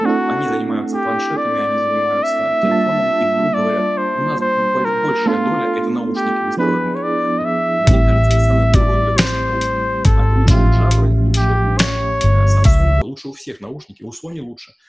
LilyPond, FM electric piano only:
\new Staff \with { instrumentName = "FM electric piano" } { \time 6/8 \key a \phrygian \tempo 4. = 46 <a c' d' e' a'>2. | <g bes d' f' a''>2. | <a b d' f' a'>4. <f b d' e' gis'>4. | <g a c' e' g'>2. |
<f a cis' g' e''>2. | }